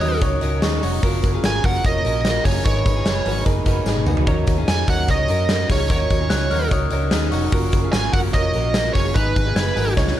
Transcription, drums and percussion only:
0.01 hi-hat pedal, open hi-hat, tambourine
0.21 kick, hi-hat pedal, open hi-hat, tambourine
0.41 hi-hat pedal, open hi-hat
0.62 snare, hi-hat pedal, open hi-hat, tambourine
0.83 hi-hat pedal, open hi-hat, tambourine
1.03 kick, hi-hat pedal, open hi-hat
1.22 kick, hi-hat pedal, open hi-hat, tambourine
1.44 snare, hi-hat pedal, open hi-hat, tambourine
1.64 kick, hi-hat pedal, open hi-hat, tambourine
1.84 kick, hi-hat pedal, open hi-hat, tambourine
2.05 hi-hat pedal, open hi-hat
2.25 snare, hi-hat pedal, open hi-hat, tambourine
2.45 kick, hi-hat pedal, open hi-hat, tambourine
2.66 kick, hi-hat pedal, open hi-hat
2.86 kick, hi-hat pedal, open hi-hat, tambourine
3.06 snare, hi-hat pedal, open hi-hat, tambourine
3.26 hi-hat pedal, open hi-hat, tambourine
3.46 kick, hi-hat pedal, open hi-hat, tambourine
3.66 kick, hi-hat pedal, open hi-hat, tambourine
3.86 snare, tambourine
3.96 high tom
4.06 mid tom, tambourine
4.17 floor tom
4.27 kick, hi-hat pedal, open hi-hat
4.47 kick, hi-hat pedal, open hi-hat, tambourine
4.68 snare, hi-hat pedal, open hi-hat, tambourine
4.88 kick, hi-hat pedal, open hi-hat, tambourine
5.08 kick, hi-hat pedal, open hi-hat, tambourine
5.28 hi-hat pedal, open hi-hat, tambourine
5.49 snare, hi-hat pedal, open hi-hat, tambourine
5.70 kick, hi-hat pedal, open hi-hat, tambourine
5.90 kick, hi-hat pedal, open hi-hat, tambourine
6.10 kick, hi-hat pedal, open hi-hat, tambourine
6.30 snare, hi-hat pedal, open hi-hat, tambourine
6.51 hi-hat pedal, open hi-hat, tambourine
6.71 kick, hi-hat pedal, open hi-hat, tambourine
6.91 hi-hat pedal, open hi-hat, tambourine
7.11 snare, hi-hat pedal, open hi-hat, tambourine
7.32 hi-hat pedal, open hi-hat, tambourine
7.52 kick, hi-hat pedal, open hi-hat, tambourine
7.72 kick, hi-hat pedal, open hi-hat, tambourine
7.93 snare, hi-hat pedal, open hi-hat, tambourine
8.13 kick, hi-hat pedal, open hi-hat, tambourine
8.33 kick, hi-hat pedal, open hi-hat, tambourine
8.54 hi-hat pedal, open hi-hat, tambourine
8.74 snare, hi-hat pedal, open hi-hat, tambourine
8.95 kick, hi-hat pedal, open hi-hat, tambourine
9.15 kick, hi-hat pedal, open hi-hat, tambourine
9.36 kick, hi-hat pedal, open hi-hat, tambourine
9.56 snare, hi-hat pedal, open hi-hat, tambourine
9.77 hi-hat pedal, open hi-hat, tambourine
9.97 kick, snare, tambourine
10.07 snare

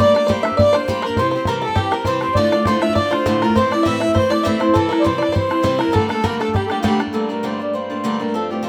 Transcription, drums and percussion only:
0.16 bodhran
0.30 bodhran
0.45 bodhran
0.52 bodhran
0.59 bodhran
0.75 bodhran
0.88 bodhran
1.03 bodhran
1.10 bodhran
1.16 bodhran
1.45 bodhran
1.69 bodhran
1.76 bodhran
1.92 bodhran
2.05 bodhran
2.21 bodhran
2.28 bodhran
2.35 bodhran
2.52 bodhran
2.65 bodhran
2.82 bodhran
2.89 bodhran
2.96 bodhran
3.13 bodhran
3.26 bodhran
3.42 bodhran
3.50 bodhran
3.56 bodhran
3.72 bodhran
3.86 bodhran
4.01 bodhran
4.09 bodhran
4.16 bodhran
4.32 bodhran
4.47 bodhran
4.61 bodhran
4.69 bodhran
4.76 bodhran
4.93 bodhran
5.06 bodhran
5.23 bodhran
5.29 bodhran
5.36 bodhran
5.51 bodhran
5.64 bodhran
5.81 bodhran
5.88 bodhran
5.96 bodhran
6.10 bodhran
6.24 bodhran
6.41 bodhran
6.49 bodhran
6.55 bodhran
6.70 bodhran
6.84 bodhran
7.00 bodhran
7.07 bodhran

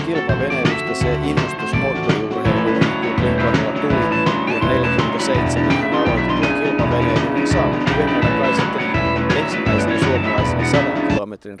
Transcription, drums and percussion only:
0.15 snare
0.29 kick, snare
0.40 snare
0.51 snare
0.65 snare, hi-hat pedal
0.86 snare
1.01 kick, snare
1.12 snare
1.23 snare
1.30 snare
1.37 snare, hi-hat pedal
1.59 snare
1.73 kick, snare
1.95 snare
2.02 snare
2.09 snare, hi-hat pedal
2.31 snare
2.45 kick, snare
2.56 snare
2.67 snare
2.74 snare
2.81 snare, hi-hat pedal
3.03 snare
3.18 kick, snare
3.29 snare
3.39 snare
3.47 snare
3.54 snare, hi-hat pedal
3.76 snare
3.90 kick, snare
4.01 snare
4.12 snare
4.26 snare, hi-hat pedal
4.48 snare
4.62 kick, snare
4.73 snare
4.84 snare
4.91 snare
4.98 snare, hi-hat pedal
5.20 snare
5.35 kick, snare
5.46 snare
5.56 snare
5.63 snare
5.70 snare, hi-hat pedal
5.92 snare
6.06 kick, snare
6.17 snare
6.29 snare
6.36 snare
6.43 snare, hi-hat pedal
6.64 snare
6.79 kick, snare
6.90 snare
7.01 snare
7.09 snare
7.16 snare, hi-hat pedal
7.37 snare
7.51 kick, snare
7.73 snare
7.80 snare
7.87 snare, hi-hat pedal
8.09 snare
8.23 kick, snare
8.44 snare
8.52 snare
8.59 snare, hi-hat pedal
8.80 snare
8.94 kick, snare
9.05 snare
9.15 snare
9.30 snare, hi-hat pedal
9.52 snare
9.66 kick, snare
9.77 snare
9.87 snare
9.95 snare
10.02 snare, hi-hat pedal
10.23 snare
10.38 kick, snare
10.59 snare
10.73 snare, hi-hat pedal
10.95 snare
11.09 kick, snare, crash

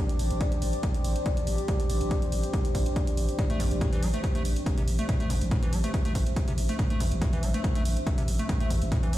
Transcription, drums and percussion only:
0.09 closed hi-hat
0.19 open hi-hat
0.31 closed hi-hat
0.41 kick, closed hi-hat
0.52 closed hi-hat
0.62 open hi-hat
0.73 closed hi-hat
0.83 kick, closed hi-hat
0.94 closed hi-hat
1.04 open hi-hat
1.16 closed hi-hat
1.26 kick, closed hi-hat
1.37 closed hi-hat
1.47 open hi-hat
1.58 closed hi-hat
1.68 kick, closed hi-hat
1.80 closed hi-hat
1.90 open hi-hat
2.01 closed hi-hat
2.11 kick, closed hi-hat
2.22 closed hi-hat
2.32 open hi-hat
2.44 closed hi-hat
2.53 kick, closed hi-hat
2.65 closed hi-hat
2.75 kick, open hi-hat
2.86 closed hi-hat
2.96 kick, closed hi-hat
3.07 closed hi-hat
3.17 open hi-hat
3.29 closed hi-hat
3.39 kick, closed hi-hat
3.50 closed hi-hat
3.60 open hi-hat
3.71 closed hi-hat
3.81 kick, closed hi-hat
3.93 closed hi-hat
4.03 open hi-hat
4.14 closed hi-hat
4.24 kick, closed hi-hat
4.35 closed hi-hat
4.45 open hi-hat
4.56 closed hi-hat
4.66 kick, closed hi-hat
4.78 closed hi-hat
4.88 open hi-hat
4.99 closed hi-hat
5.09 kick, closed hi-hat
5.20 closed hi-hat
5.30 open hi-hat
5.41 closed hi-hat
5.51 kick, closed hi-hat
5.63 closed hi-hat
5.73 open hi-hat
5.84 closed hi-hat
5.94 kick, closed hi-hat
6.05 closed hi-hat
6.15 kick, open hi-hat
6.26 closed hi-hat
6.36 kick, closed hi-hat
6.48 closed hi-hat
6.58 open hi-hat
6.69 closed hi-hat
6.79 kick, closed hi-hat
6.90 closed hi-hat
7.00 open hi-hat
7.12 closed hi-hat
7.22 kick, closed hi-hat
7.33 closed hi-hat
7.43 open hi-hat
7.54 closed hi-hat
7.64 kick, closed hi-hat
7.75 closed hi-hat
7.85 open hi-hat
7.97 closed hi-hat
8.07 kick, closed hi-hat
8.18 closed hi-hat
8.28 open hi-hat
8.39 closed hi-hat
8.49 kick, closed hi-hat
8.60 closed hi-hat
8.70 open hi-hat
8.82 closed hi-hat
8.92 kick, closed hi-hat
9.03 closed hi-hat
9.13 open hi-hat

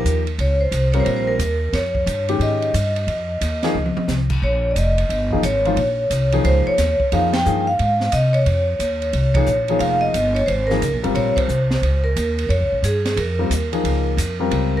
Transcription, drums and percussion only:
0.06 hi-hat pedal, ride
0.27 ride
0.39 ride
0.72 hi-hat pedal, ride
0.93 ride
1.06 ride
1.39 hi-hat pedal, ride
1.73 snare, ride
1.95 kick
2.07 hi-hat pedal, ride
2.28 ride
2.41 ride
2.62 ride
2.74 hi-hat pedal, ride
2.96 ride
3.08 ride
3.41 hi-hat pedal, ride
3.63 snare, ride
3.74 high tom
3.86 high tom
3.97 high tom
4.08 snare, hi-hat pedal
4.30 kick, crash
4.76 hi-hat pedal, ride
4.98 ride
5.10 ride
5.31 kick
5.43 hi-hat pedal, ride
5.65 ride
5.77 ride
6.11 hi-hat pedal, ride
6.32 ride
6.45 ride
6.78 snare, hi-hat pedal, ride
7.00 kick
7.12 ride
7.33 snare, ride
7.46 hi-hat pedal
7.79 ride
8.00 snare
8.12 hi-hat pedal, ride
8.34 ride
8.46 ride
8.80 hi-hat pedal, ride
9.02 ride
9.13 ride
9.35 kick, ride
9.46 hi-hat pedal
9.68 ride
9.80 ride
10.14 hi-hat pedal, ride
10.36 ride
10.48 ride
10.70 snare
10.82 hi-hat pedal, ride
11.04 ride
11.15 ride
11.37 kick, ride
11.49 hi-hat pedal
11.71 snare
11.83 ride
12.16 hi-hat pedal, ride
12.39 ride
12.50 ride
12.84 hi-hat pedal, ride
13.05 snare, ride
13.17 ride
13.51 hi-hat pedal, ride
13.73 ride
13.85 ride
14.18 hi-hat pedal, ride
14.51 ride

